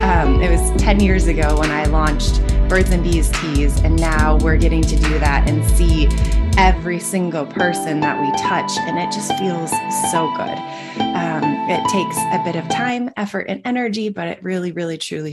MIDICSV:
0, 0, Header, 1, 6, 480
1, 0, Start_track
1, 0, Key_signature, 1, "minor"
1, 0, Tempo, 425532
1, 887, Time_signature, 4, 2, 24, 8
1, 14547, End_track
2, 0, Start_track
2, 0, Title_t, "Nylon-string guitar"
2, 0, Program_c, 0, 24
2, 0, Note_on_c, 0, 69, 79
2, 263, Note_off_c, 0, 69, 0
2, 283, Note_on_c, 0, 66, 69
2, 849, Note_off_c, 0, 66, 0
2, 8567, Note_on_c, 0, 79, 107
2, 9018, Note_off_c, 0, 79, 0
2, 9048, Note_on_c, 0, 81, 97
2, 9386, Note_off_c, 0, 81, 0
2, 9405, Note_on_c, 0, 79, 80
2, 9504, Note_off_c, 0, 79, 0
2, 9529, Note_on_c, 0, 83, 97
2, 9867, Note_off_c, 0, 83, 0
2, 9888, Note_on_c, 0, 81, 77
2, 10452, Note_off_c, 0, 81, 0
2, 10490, Note_on_c, 0, 79, 111
2, 10940, Note_off_c, 0, 79, 0
2, 10967, Note_on_c, 0, 81, 92
2, 11305, Note_off_c, 0, 81, 0
2, 11323, Note_on_c, 0, 79, 84
2, 11422, Note_off_c, 0, 79, 0
2, 11450, Note_on_c, 0, 83, 81
2, 11787, Note_off_c, 0, 83, 0
2, 11811, Note_on_c, 0, 79, 75
2, 12373, Note_off_c, 0, 79, 0
2, 12407, Note_on_c, 0, 79, 111
2, 12858, Note_off_c, 0, 79, 0
2, 12886, Note_on_c, 0, 81, 84
2, 13225, Note_off_c, 0, 81, 0
2, 13249, Note_on_c, 0, 79, 81
2, 13346, Note_off_c, 0, 79, 0
2, 13366, Note_on_c, 0, 83, 91
2, 13705, Note_off_c, 0, 83, 0
2, 13727, Note_on_c, 0, 81, 76
2, 14291, Note_off_c, 0, 81, 0
2, 14327, Note_on_c, 0, 79, 110
2, 14547, Note_off_c, 0, 79, 0
2, 14547, End_track
3, 0, Start_track
3, 0, Title_t, "Felt piano"
3, 0, Program_c, 1, 0
3, 0, Control_c, 1, 64, 127
3, 0, Note_on_c, 1, 57, 66
3, 0, Note_on_c, 1, 60, 64
3, 0, Note_on_c, 1, 64, 80
3, 821, Note_off_c, 1, 57, 0
3, 842, Note_off_c, 1, 60, 0
3, 847, Note_on_c, 1, 55, 73
3, 862, Note_off_c, 1, 64, 0
3, 889, Note_on_c, 1, 62, 64
3, 901, Control_c, 1, 64, 0
3, 929, Note_on_c, 1, 64, 73
3, 1089, Control_c, 1, 64, 127
3, 4662, Note_off_c, 1, 55, 0
3, 4683, Note_off_c, 1, 62, 0
3, 4685, Note_on_c, 1, 57, 65
3, 4703, Note_off_c, 1, 64, 0
3, 4726, Note_on_c, 1, 60, 61
3, 4742, Control_c, 1, 64, 0
3, 4767, Note_on_c, 1, 64, 79
3, 4959, Control_c, 1, 64, 127
3, 8501, Note_off_c, 1, 57, 0
3, 8522, Note_off_c, 1, 60, 0
3, 8529, Note_on_c, 1, 55, 76
3, 8542, Note_off_c, 1, 64, 0
3, 8569, Note_on_c, 1, 62, 66
3, 8582, Control_c, 1, 64, 0
3, 8611, Note_on_c, 1, 64, 73
3, 8755, Control_c, 1, 64, 127
3, 12343, Note_off_c, 1, 55, 0
3, 12363, Note_off_c, 1, 62, 0
3, 12366, Note_on_c, 1, 57, 69
3, 12384, Note_off_c, 1, 64, 0
3, 12407, Note_on_c, 1, 60, 65
3, 12420, Control_c, 1, 64, 0
3, 12448, Note_on_c, 1, 64, 82
3, 12615, Control_c, 1, 64, 127
3, 14547, Note_off_c, 1, 57, 0
3, 14547, Note_off_c, 1, 60, 0
3, 14547, Note_off_c, 1, 64, 0
3, 14547, End_track
4, 0, Start_track
4, 0, Title_t, "String section"
4, 0, Program_c, 2, 48
4, 0, Note_on_c, 2, 48, 82
4, 0, Note_on_c, 2, 52, 74
4, 0, Note_on_c, 2, 57, 75
4, 0, Note_on_c, 2, 64, 87
4, 848, Note_off_c, 2, 52, 0
4, 849, Note_off_c, 2, 48, 0
4, 849, Note_off_c, 2, 57, 0
4, 887, Note_on_c, 2, 55, 76
4, 887, Note_on_c, 2, 59, 72
4, 888, Note_on_c, 2, 50, 82
4, 4682, Note_off_c, 2, 64, 0
4, 4689, Note_off_c, 2, 50, 0
4, 4689, Note_off_c, 2, 55, 0
4, 4689, Note_off_c, 2, 59, 0
4, 4726, Note_on_c, 2, 52, 73
4, 4726, Note_on_c, 2, 57, 76
4, 4727, Note_on_c, 2, 48, 77
4, 4727, Note_on_c, 2, 64, 90
4, 8528, Note_off_c, 2, 52, 0
4, 8528, Note_off_c, 2, 57, 0
4, 8528, Note_off_c, 2, 64, 0
4, 8529, Note_off_c, 2, 48, 0
4, 8568, Note_on_c, 2, 50, 82
4, 8568, Note_on_c, 2, 55, 76
4, 8568, Note_on_c, 2, 59, 75
4, 8568, Note_on_c, 2, 64, 94
4, 12369, Note_off_c, 2, 50, 0
4, 12369, Note_off_c, 2, 55, 0
4, 12369, Note_off_c, 2, 59, 0
4, 12406, Note_on_c, 2, 48, 81
4, 12406, Note_on_c, 2, 52, 76
4, 12406, Note_on_c, 2, 57, 77
4, 14547, Note_off_c, 2, 48, 0
4, 14547, Note_off_c, 2, 52, 0
4, 14547, Note_off_c, 2, 57, 0
4, 14547, Note_off_c, 2, 64, 0
4, 14547, End_track
5, 0, Start_track
5, 0, Title_t, "808-style bass"
5, 0, Program_c, 3, 38
5, 0, Note_on_c, 3, 33, 106
5, 148, Note_off_c, 3, 33, 0
5, 168, Note_on_c, 3, 33, 104
5, 398, Note_off_c, 3, 33, 0
5, 407, Note_on_c, 3, 33, 112
5, 638, Note_off_c, 3, 33, 0
5, 648, Note_on_c, 3, 33, 107
5, 878, Note_off_c, 3, 33, 0
5, 888, Note_on_c, 3, 28, 112
5, 1118, Note_off_c, 3, 28, 0
5, 1128, Note_on_c, 3, 35, 108
5, 1243, Note_off_c, 3, 35, 0
5, 1247, Note_on_c, 3, 28, 104
5, 1362, Note_off_c, 3, 28, 0
5, 1367, Note_on_c, 3, 28, 99
5, 1598, Note_off_c, 3, 28, 0
5, 1606, Note_on_c, 3, 28, 102
5, 1837, Note_off_c, 3, 28, 0
5, 2087, Note_on_c, 3, 28, 102
5, 2317, Note_off_c, 3, 28, 0
5, 2328, Note_on_c, 3, 28, 104
5, 2558, Note_off_c, 3, 28, 0
5, 2566, Note_on_c, 3, 28, 108
5, 2797, Note_off_c, 3, 28, 0
5, 2807, Note_on_c, 3, 28, 111
5, 3153, Note_off_c, 3, 28, 0
5, 3167, Note_on_c, 3, 28, 104
5, 3512, Note_off_c, 3, 28, 0
5, 3527, Note_on_c, 3, 28, 105
5, 3757, Note_off_c, 3, 28, 0
5, 4007, Note_on_c, 3, 28, 108
5, 4237, Note_off_c, 3, 28, 0
5, 4246, Note_on_c, 3, 40, 108
5, 4477, Note_off_c, 3, 40, 0
5, 4487, Note_on_c, 3, 28, 104
5, 4717, Note_off_c, 3, 28, 0
5, 4727, Note_on_c, 3, 33, 113
5, 4957, Note_off_c, 3, 33, 0
5, 4967, Note_on_c, 3, 33, 107
5, 5082, Note_off_c, 3, 33, 0
5, 5087, Note_on_c, 3, 40, 105
5, 5199, Note_off_c, 3, 40, 0
5, 5206, Note_on_c, 3, 33, 102
5, 5437, Note_off_c, 3, 33, 0
5, 5446, Note_on_c, 3, 33, 102
5, 5907, Note_off_c, 3, 33, 0
5, 5927, Note_on_c, 3, 33, 104
5, 6157, Note_off_c, 3, 33, 0
5, 6166, Note_on_c, 3, 45, 108
5, 6397, Note_off_c, 3, 45, 0
5, 6406, Note_on_c, 3, 31, 104
5, 6637, Note_off_c, 3, 31, 0
5, 6647, Note_on_c, 3, 33, 113
5, 6993, Note_off_c, 3, 33, 0
5, 7006, Note_on_c, 3, 33, 105
5, 7246, Note_on_c, 3, 40, 99
5, 7263, Note_off_c, 3, 33, 0
5, 7361, Note_off_c, 3, 40, 0
5, 7366, Note_on_c, 3, 33, 102
5, 7597, Note_off_c, 3, 33, 0
5, 14547, End_track
6, 0, Start_track
6, 0, Title_t, "Drums"
6, 168, Note_on_c, 9, 36, 92
6, 280, Note_off_c, 9, 36, 0
6, 407, Note_on_c, 9, 36, 98
6, 520, Note_off_c, 9, 36, 0
6, 888, Note_on_c, 9, 36, 117
6, 888, Note_on_c, 9, 42, 90
6, 1000, Note_off_c, 9, 36, 0
6, 1001, Note_off_c, 9, 42, 0
6, 1123, Note_on_c, 9, 42, 69
6, 1236, Note_off_c, 9, 42, 0
6, 1247, Note_on_c, 9, 36, 91
6, 1360, Note_off_c, 9, 36, 0
6, 1367, Note_on_c, 9, 42, 70
6, 1480, Note_off_c, 9, 42, 0
6, 1607, Note_on_c, 9, 36, 95
6, 1608, Note_on_c, 9, 42, 80
6, 1687, Note_off_c, 9, 42, 0
6, 1687, Note_on_c, 9, 42, 65
6, 1720, Note_off_c, 9, 36, 0
6, 1768, Note_off_c, 9, 42, 0
6, 1768, Note_on_c, 9, 42, 49
6, 1846, Note_off_c, 9, 42, 0
6, 1846, Note_on_c, 9, 42, 79
6, 1847, Note_on_c, 9, 39, 106
6, 1958, Note_off_c, 9, 42, 0
6, 1960, Note_off_c, 9, 39, 0
6, 2087, Note_on_c, 9, 36, 92
6, 2087, Note_on_c, 9, 42, 83
6, 2199, Note_off_c, 9, 42, 0
6, 2200, Note_off_c, 9, 36, 0
6, 2334, Note_on_c, 9, 42, 78
6, 2447, Note_off_c, 9, 42, 0
6, 2566, Note_on_c, 9, 36, 102
6, 2574, Note_on_c, 9, 42, 71
6, 2679, Note_off_c, 9, 36, 0
6, 2687, Note_off_c, 9, 42, 0
6, 2807, Note_on_c, 9, 36, 118
6, 2808, Note_on_c, 9, 42, 87
6, 2920, Note_off_c, 9, 36, 0
6, 2921, Note_off_c, 9, 42, 0
6, 3047, Note_on_c, 9, 42, 54
6, 3107, Note_off_c, 9, 42, 0
6, 3107, Note_on_c, 9, 42, 54
6, 3167, Note_off_c, 9, 42, 0
6, 3167, Note_on_c, 9, 36, 90
6, 3167, Note_on_c, 9, 42, 54
6, 3227, Note_off_c, 9, 42, 0
6, 3227, Note_on_c, 9, 42, 56
6, 3280, Note_off_c, 9, 36, 0
6, 3287, Note_off_c, 9, 42, 0
6, 3287, Note_on_c, 9, 42, 75
6, 3400, Note_off_c, 9, 42, 0
6, 3524, Note_on_c, 9, 42, 89
6, 3527, Note_on_c, 9, 36, 97
6, 3636, Note_off_c, 9, 42, 0
6, 3639, Note_off_c, 9, 36, 0
6, 3765, Note_on_c, 9, 42, 77
6, 3767, Note_on_c, 9, 39, 108
6, 3878, Note_off_c, 9, 42, 0
6, 3880, Note_off_c, 9, 39, 0
6, 4007, Note_on_c, 9, 36, 95
6, 4007, Note_on_c, 9, 42, 79
6, 4120, Note_off_c, 9, 36, 0
6, 4120, Note_off_c, 9, 42, 0
6, 4246, Note_on_c, 9, 36, 101
6, 4254, Note_on_c, 9, 42, 78
6, 4359, Note_off_c, 9, 36, 0
6, 4367, Note_off_c, 9, 42, 0
6, 4488, Note_on_c, 9, 42, 62
6, 4494, Note_on_c, 9, 46, 78
6, 4567, Note_off_c, 9, 42, 0
6, 4567, Note_on_c, 9, 42, 61
6, 4607, Note_off_c, 9, 46, 0
6, 4648, Note_off_c, 9, 42, 0
6, 4648, Note_on_c, 9, 42, 60
6, 4727, Note_on_c, 9, 36, 115
6, 4728, Note_off_c, 9, 42, 0
6, 4728, Note_on_c, 9, 42, 92
6, 4840, Note_off_c, 9, 36, 0
6, 4841, Note_off_c, 9, 42, 0
6, 4964, Note_on_c, 9, 42, 68
6, 5076, Note_off_c, 9, 42, 0
6, 5087, Note_on_c, 9, 36, 94
6, 5200, Note_off_c, 9, 36, 0
6, 5208, Note_on_c, 9, 42, 71
6, 5321, Note_off_c, 9, 42, 0
6, 5446, Note_on_c, 9, 36, 93
6, 5448, Note_on_c, 9, 42, 84
6, 5527, Note_off_c, 9, 42, 0
6, 5527, Note_on_c, 9, 42, 66
6, 5559, Note_off_c, 9, 36, 0
6, 5607, Note_off_c, 9, 42, 0
6, 5607, Note_on_c, 9, 42, 50
6, 5685, Note_off_c, 9, 42, 0
6, 5685, Note_on_c, 9, 42, 76
6, 5687, Note_on_c, 9, 39, 107
6, 5798, Note_off_c, 9, 42, 0
6, 5799, Note_off_c, 9, 39, 0
6, 5926, Note_on_c, 9, 42, 86
6, 5927, Note_on_c, 9, 36, 92
6, 6039, Note_off_c, 9, 42, 0
6, 6040, Note_off_c, 9, 36, 0
6, 6174, Note_on_c, 9, 42, 79
6, 6287, Note_off_c, 9, 42, 0
6, 6406, Note_on_c, 9, 36, 99
6, 6414, Note_on_c, 9, 42, 75
6, 6519, Note_off_c, 9, 36, 0
6, 6526, Note_off_c, 9, 42, 0
6, 6647, Note_on_c, 9, 36, 112
6, 6648, Note_on_c, 9, 42, 88
6, 6760, Note_off_c, 9, 36, 0
6, 6761, Note_off_c, 9, 42, 0
6, 6887, Note_on_c, 9, 42, 55
6, 6967, Note_off_c, 9, 42, 0
6, 6967, Note_on_c, 9, 42, 55
6, 7007, Note_on_c, 9, 36, 94
6, 7047, Note_off_c, 9, 42, 0
6, 7047, Note_on_c, 9, 42, 53
6, 7119, Note_off_c, 9, 36, 0
6, 7127, Note_off_c, 9, 42, 0
6, 7127, Note_on_c, 9, 42, 76
6, 7240, Note_off_c, 9, 42, 0
6, 7363, Note_on_c, 9, 42, 88
6, 7366, Note_on_c, 9, 36, 96
6, 7476, Note_off_c, 9, 42, 0
6, 7479, Note_off_c, 9, 36, 0
6, 14547, End_track
0, 0, End_of_file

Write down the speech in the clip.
Um, it was 10 years ago when I launched Birds and Bees Teas, and now we're getting to do that and see every single person that we touch. And it just feels so good. Um, it takes a bit of time, effort, and energy, but it really, really, truly